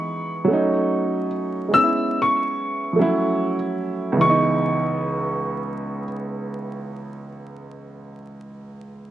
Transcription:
Already playing: grand piano E3 G#3 B3 D#4, upright piano C#6
0.45 grand piano F#3 A3
0.50 grand piano C#4 D#4
1.69 grand piano G#3 B3
1.74 grand piano C#4 D#4, upright piano E6
1.84 grand piano E4
2.22 upright piano C#6
2.93 grand piano F3 A3
2.99 grand piano F#3 C#4 E4
4.12 grand piano C#2
4.17 grand piano E3
4.21 grand piano G#3, upright piano C#6
4.25 grand piano B3
4.30 grand piano D#4

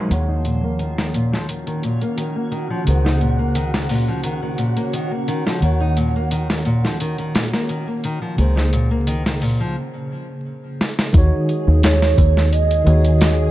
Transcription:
Already playing: synth texture F3 F5, tine electric piano F#3 G#3 D#4 A#4 C5
0.08 fingered electric bass D#2, tine electric piano D#3 A#3 F#5, nylon-string guitar D#3, synth texture C#4, string machine F#5, closed hi-hat
0.13 tine electric piano C#5
0.28 nylon-string guitar D#4
0.45 nylon-string guitar A#2, closed hi-hat
0.64 nylon-string guitar A#3
0.79 nylon-string guitar D#3, closed hi-hat
0.98 nylon-string guitar D#3, snare
1.14 nylon-string guitar A#2, closed hi-hat
1.32 nylon-string guitar F3, snare
1.49 nylon-string guitar D#3, closed hi-hat
1.67 nylon-string guitar D#3, closed hi-hat
1.83 nylon-string guitar A#2, closed hi-hat
2.01 nylon-string guitar A#3, closed hi-hat
2.17 nylon-string guitar D#3, closed hi-hat
2.36 nylon-string guitar A#3
2.51 nylon-string guitar D#3, closed hi-hat
2.70 nylon-string guitar F3
2.85 fingered electric bass C#2, tine electric piano C#3 A#3 G#4, nylon-string guitar D#3, closed hi-hat
2.90 tine electric piano C5
3.04 nylon-string guitar D#4, snare
3.21 nylon-string guitar A#2, closed hi-hat
3.39 nylon-string guitar A#3
3.55 nylon-string guitar D#3, closed hi-hat
3.74 nylon-string guitar D#3, snare
3.89 nylon-string guitar A#2, open hi-hat
4.08 nylon-string guitar F3
4.23 nylon-string guitar D#3, closed hi-hat
4.42 nylon-string guitar D#3
4.58 nylon-string guitar A#2, closed hi-hat
4.77 nylon-string guitar A#3, closed hi-hat
4.93 nylon-string guitar D#3, closed hi-hat
5.11 nylon-string guitar A#3
5.28 nylon-string guitar D#3, closed hi-hat
5.47 nylon-string guitar F3, snare
5.60 fingered electric bass D#2, tine electric piano D#3 A#3 F#5, nylon-string guitar D#3, closed hi-hat
5.65 tine electric piano C#5
5.80 nylon-string guitar D#4
5.97 nylon-string guitar A#2, closed hi-hat
6.16 nylon-string guitar A#3
6.31 nylon-string guitar D#3, closed hi-hat
6.50 nylon-string guitar D#3, snare
6.65 nylon-string guitar A#2, closed hi-hat
6.85 nylon-string guitar F3, snare
7.00 nylon-string guitar D#3, closed hi-hat
7.18 nylon-string guitar D#3, closed hi-hat
7.35 nylon-string guitar A#2, snare, closed hi-hat
7.53 nylon-string guitar A#3, snare
7.69 nylon-string guitar D#3, closed hi-hat
7.88 nylon-string guitar A#3
8.04 nylon-string guitar D#3, closed hi-hat
8.22 nylon-string guitar F3
8.36 fingered electric bass C#2, tine electric piano C#3 A#3 G#4, nylon-string guitar D#3, closed hi-hat
8.42 tine electric piano C5
8.56 nylon-string guitar D#4, snare
8.73 nylon-string guitar A#2, closed hi-hat
8.91 nylon-string guitar A#3
9.07 nylon-string guitar D#3, closed hi-hat
9.26 nylon-string guitar D#3, snare
9.42 nylon-string guitar A#2, open hi-hat
9.60 nylon-string guitar F3
10.81 snare
10.99 snare
11.13 fingered electric bass D#2, tine electric piano D#3 D#4 F#4, string machine G#4, kick, closed hi-hat
11.18 tine electric piano C#5
11.49 closed hi-hat
11.68 fingered electric bass D#2
11.83 soft synth lead C#5, snare, closed hi-hat
12.02 snare
12.18 fingered electric bass D#2, kick, closed hi-hat
12.37 snare
12.52 soft synth lead D#5, closed hi-hat
12.71 closed hi-hat
12.85 fingered electric bass D#2, tine electric piano D#3 D#4 F#4, closed hi-hat
12.90 tine electric piano C#5
13.05 closed hi-hat
13.21 snare, closed hi-hat

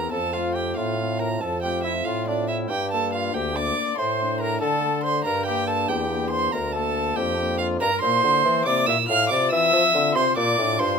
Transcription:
Already playing: bassoon E2, trumpet A#4, violin A#5
0.12 bassoon F2, pipe organ F2, trumpet A4, violin A5
0.33 pipe organ A3 C4 F4, trumpet F4, violin F5
0.55 trumpet G4, violin G5
0.77 bassoon A2, pipe organ A2, trumpet F4, violin F5
0.99 pipe organ A3 C4 F4
1.19 trumpet A#4, violin A#5
1.41 pipe organ F2, bassoon F2, trumpet A4, violin A5
1.62 pipe organ A3 C4 F4, trumpet G4, violin G5
1.83 trumpet E4, violin E5
2.05 pipe organ A2, bassoon A2, trumpet F4, violin F5
2.27 pipe organ A3 C4 F4, trumpet D4, violin D5
2.48 trumpet E4, violin E5
2.69 bassoon G2, pipe organ G2, trumpet G4, violin G5
2.91 pipe organ A#3 D4, trumpet A4, violin A5
3.13 trumpet F4, violin F5
3.34 pipe organ D2, bassoon D2, trumpet G4, violin G5
3.55 pipe organ A#3 D4, trumpet D5, violin D6
3.98 bassoon A2, pipe organ A2, trumpet C5, violin C6
4.20 pipe organ A3 D4
4.41 trumpet A#4, violin A#5
4.61 bassoon D3, pipe organ D3, trumpet A4, violin A5
4.83 pipe organ A3 D4
5.03 trumpet C5, violin C6
5.24 bassoon G2, pipe organ G2, trumpet A#4, violin A#5
5.46 pipe organ A#3 D4, trumpet G4, violin G5
5.67 trumpet A4, violin A5
5.88 pipe organ E2, bassoon E2, trumpet G4, violin G5
6.11 pipe organ A#3 D4
6.31 trumpet C5, violin C6
6.52 pipe organ D2, bassoon D2, trumpet A#4, violin A#5
6.73 pipe organ A#3 D4, trumpet A4, violin A5
7.16 bassoon F2, pipe organ F2, trumpet G4, violin G5
7.39 pipe organ A#3 D4
7.58 trumpet F4, violin F5
7.80 pipe organ G2, bassoon G2, trumpet A#4, violin A#5
8.01 bassoon A#2, pipe organ A#2 A#3 E4, trumpet C5, violin C6
8.23 pipe organ D3, bassoon D3
8.44 pipe organ E3, bassoon E3
8.65 bassoon C3, pipe organ C3 A#3 E4, trumpet D5, violin D6
8.86 bassoon A#2, pipe organ A#2, trumpet E5, violin E6
9.09 bassoon A2, pipe organ A2, trumpet F5, violin F6
9.30 bassoon C3, pipe organ C3 C4 F4, trumpet D5, violin D6
9.51 bassoon E3, pipe organ E3, trumpet E5, violin E6
9.73 pipe organ F3, bassoon F3
9.94 pipe organ D3 C4 F4, bassoon D3
10.15 bassoon C3, pipe organ C3, trumpet C5, violin C6
10.36 pipe organ A#2, bassoon A#2, trumpet D5, violin D6
10.58 bassoon A2, pipe organ A2 D4 F4
10.79 bassoon G2, pipe organ G2, trumpet C5, violin C6

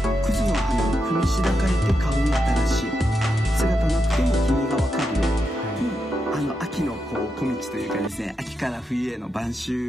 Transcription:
Already playing: analog synth bass F#1, violin section E5
0.04 synth stab A3 E4 F#4 G#4 C#5, vibraphone C#5, cross-stick, closed hi-hat
0.12 vibraphone C#5
0.26 cross-stick
0.34 analog synth bass F#1, vibraphone E5, open hi-hat
0.48 closed hi-hat
0.56 vibraphone A5, clap
0.71 vibraphone A5, open hi-hat
0.78 synth stab A3 E4 F#4 G#4 C#5, open hi-hat
0.93 synth stab C4 E4 G4 A4 B4, closed hi-hat, high conga
1.01 vibraphone D6
1.15 synth stab C4 E4 G4 A4 B4
1.23 analog synth bass A1, kick, cross-stick, open hi-hat, high conga
1.37 cross-stick, closed hi-hat
1.45 synth stab C4 E4 G4 A4 B4, clap
1.60 closed hi-hat
1.67 clap, open hi-hat
1.82 analog synth bass A2, closed hi-hat
1.89 analog synth bass A1, kick
2.04 cross-stick
2.12 analog synth bass A1, open hi-hat
2.26 closed hi-hat
2.34 vibraphone G5, clap
2.48 closed hi-hat
2.56 synth stab C4 E4 G4 A4 B4, open hi-hat
2.71 synth stab C4 E4 G4 A4 B4, closed hi-hat, high conga
2.93 high conga
3.01 analog synth bass A2, kick, open hi-hat, high conga
3.15 closed hi-hat
3.23 clap
3.37 closed hi-hat
3.45 analog synth bass A1, open hi-hat
3.60 synth stab C4 E4 G4 A4 B4, vibraphone E5, cross-stick, closed hi-hat
3.67 vibraphone E5
3.82 cross-stick
3.89 analog synth bass A1, open hi-hat
4.04 closed hi-hat
4.12 vibraphone D5, clap
4.26 vibraphone D5, open hi-hat
4.34 synth stab C4 E4 G4 A4 B4, open hi-hat
4.48 synth stab C4 E4 G4 A4 B4, closed hi-hat, high conga
4.71 synth stab C4 E4 G4 A4 B4, closed hi-hat
4.78 kick, cross-stick, open hi-hat, high conga
4.93 synth stab C4 E4 G4 A4 D5, cross-stick, closed hi-hat
5.00 clap
5.15 analog synth bass A1, closed hi-hat
5.23 synth stab C4 E4 G4 A4 B4, snare, open hi-hat
5.37 closed hi-hat
5.45 violin section B4
5.59 cross-stick
5.82 closed hi-hat
6.12 synth stab D4 E4 F#4 G4 B4
6.26 synth stab D4 E4 F#4 G4 B4, closed hi-hat
6.71 closed hi-hat
6.93 closed hi-hat
7.15 synth stab D4 E4 F#4 G4 B4, cross-stick, closed hi-hat
7.37 cross-stick
7.60 closed hi-hat
7.90 synth stab D4 E4 F#4 G4 B4
8.04 synth stab D4 E4 F#4 G4 B4, closed hi-hat

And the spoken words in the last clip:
クズの花踏みしだかれて香り新しい姿なくても君がわかるよ、はい、もうあの秋のこう小道というかですね秋から冬への晩秋